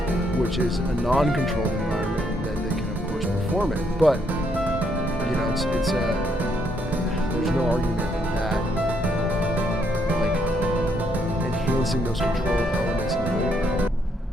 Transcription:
0.07 F3 A3 E4 G4 A4, pandeiro
0.21 A3 E4 G4, pandeiro
0.33 pandeiro
0.45 pandeiro
0.60 C3 F3, pandeiro
0.74 A3 E4 G4, pandeiro
0.85 pandeiro
0.98 F3, pandeiro
1.12 F3 A3 E4 G4 E5, pandeiro
1.26 F5, pandeiro
1.38 D5, pandeiro
1.50 C#5, pandeiro
1.65 C3 A3 E4 G4 C5, pandeiro
1.79 E3 B4, pandeiro
1.91 A3 E4 G4 A4, pandeiro
2.03 G4, pandeiro
2.18 D3 A3 C4 F4, pandeiro
2.32 pandeiro
2.44 pandeiro
2.56 A3 C4 F4, pandeiro
2.70 A2 D3, pandeiro
2.84 pandeiro
2.96 A3 C4 F4, pandeiro
3.08 D3, pandeiro
3.23 G2 G3 D4 F4 B4, pandeiro
3.37 pandeiro
3.49 F3 D4 F4 B4, pandeiro
3.60 pandeiro
3.76 D3 E3, pandeiro
3.90 D4 F4 B4, pandeiro
4.02 D3, pandeiro
4.14 A3 D4 E4, pandeiro
4.29 C3 E4 A4 C5 E5, pandeiro
4.43 A4 C5 E5, pandeiro
4.54 E5, muted cavaquinho stroke, pandeiro
4.66 A3 D4 E4 A4 C5 E5, pandeiro
4.81 C3 G3 D5, pandeiro
4.95 A4 C5 E5, pandeiro
5.07 A3 D4 E4 A4 C5 E5, pandeiro
5.20 C3 A4 C5 E5, pandeiro
5.34 C3 A3 D4 E4 A4 C5 E5, pandeiro
5.48 A4 C5 E5, pandeiro
5.60 C5, muted cavaquinho stroke, pandeiro
5.72 A3 D4 E4, pandeiro
5.87 G3 E4 A4 C5 D5 E5, pandeiro
6.00 C3 A4 C5 E5, pandeiro
6.12 A3 D4 E4 A4 B4 C5 E5, pandeiro
6.25 A4 C5 E5, pandeiro
6.40 B2 A3 D4 F#4 A4 B4 D5, pandeiro
6.54 A4 B4 D5, pandeiro
6.65 muted cavaquinho stroke, pandeiro
6.78 A3 D4 F#4 A4 B4 D5, pandeiro
6.92 B2 F#3, pandeiro
7.06 A3 D4 F#4 A4 B4 D5, pandeiro
7.18 D4 A4 B4 D5, pandeiro
7.30 D#3 A4 B4 D5, pandeiro
7.45 E3 D4 G#4 B4 E5, pandeiro
7.59 G#4 B4 E5, pandeiro
7.71 muted cavaquinho stroke, pandeiro
7.83 D4 G#4 B4, pandeiro
7.98 B2 D4 G#4 B4 E5, pandeiro
8.12 E3 D4 G#4 B4 E5, pandeiro
8.23 D4 G#4 B4 E5, pandeiro
8.36 G#4 B4 E5, pandeiro
8.51 A2 A3 C4 G4 B4 C5 E5 A5, pandeiro
8.64 C4 G4 B4 C5 E5 A5, pandeiro
8.76 E5, muted cavaquinho stroke, pandeiro
8.88 C5 E5 A5, pandeiro
9.04 A2 E3 D5, pandeiro
9.17 C4 G4 B4 C5 E5 A5, pandeiro
9.29 C4 G4 B4 C5 E5 A5, pandeiro
9.42 A2 C5 E5 A5, pandeiro
9.56 A2 A3 C4 G4 B4 C5 E5 A5, pandeiro
9.70 C5 E5 A5, pandeiro
9.82 C5, muted cavaquinho stroke, pandeiro
9.95 pandeiro
10.09 E3 C4 G4 B4 C5 D5 E5 A5, pandeiro
10.22 A2 C5 E5 A5, pandeiro
10.34 C4 G4 B4 C5 E5 A5, pandeiro
10.46 C5 E5 A5, pandeiro
10.61 A2 A3 G4 C5 E5 A5, pandeiro
10.75 C4 G4 B4 C5 E5 A5, pandeiro
10.87 muted cavaquinho stroke, pandeiro
10.99 C5 E5 A5, pandeiro
11.14 A2 E3, pandeiro
11.28 C4 G4 B4 C5 E5 A5, pandeiro
11.39 G4 C5 E5 A5, pandeiro
11.52 A2 C5 E5 A5, pandeiro
11.67 A2 A3 C4 G4 B4 C5 E5 A5, pandeiro
11.81 C5 E5 A5, pandeiro
11.93 muted cavaquinho stroke, pandeiro
12.05 pandeiro
12.20 E3 C4 G4 B4 C5 E5 A5, pandeiro
12.33 B2 C5 E5 A5, pandeiro
12.45 C4 G4 B4 C5 D5 E5 A5, pandeiro
12.57 C5 E5 A5, pandeiro
12.72 C3 B3 E4 G4 B4 C5 E5, pandeiro
12.86 B4 C5 E5, pandeiro
12.98 B3 E4 G4 C5, pandeiro
13.10 B4 C5 E5, pandeiro
13.25 G3 G4 B4 C5 E5, pandeiro
13.39 B3 E4 G4 B4 C5 E5, pandeiro
13.51 D5, muted cavaquinho stroke, pandeiro
13.63 B3 E4 G4 B4 C5 E5, pandeiro
13.77 C3 G3 B3 E4 G4 B4 C5 E5, pandeiro

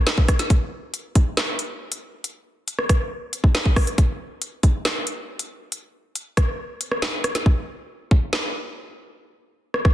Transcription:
0.07 snare, clap, closed hi-hat
0.18 kick
0.28 kick, cross-stick, closed hi-hat
0.39 snare, closed hi-hat
0.50 kick, closed hi-hat
0.94 closed hi-hat
1.15 kick, closed hi-hat
1.37 snare, clap, closed hi-hat
1.59 closed hi-hat
1.92 closed hi-hat
2.24 closed hi-hat
2.68 closed hi-hat
2.79 cross-stick
2.89 kick, cross-stick, closed hi-hat
3.33 closed hi-hat
3.44 kick
3.55 snare, clap, closed hi-hat
3.66 kick
3.76 kick, cross-stick, open hi-hat
3.87 closed hi-hat
3.98 kick, closed hi-hat
4.42 closed hi-hat
4.63 kick, closed hi-hat
4.85 snare, clap, closed hi-hat
5.07 closed hi-hat
5.39 closed hi-hat
5.72 closed hi-hat
6.16 closed hi-hat
6.37 kick, cross-stick, closed hi-hat
6.81 closed hi-hat
6.92 cross-stick
7.02 snare, clap, closed hi-hat
7.24 cross-stick, closed hi-hat
7.35 snare, closed hi-hat
7.46 kick
8.11 kick
8.33 snare, clap
9.74 cross-stick
9.85 kick, cross-stick

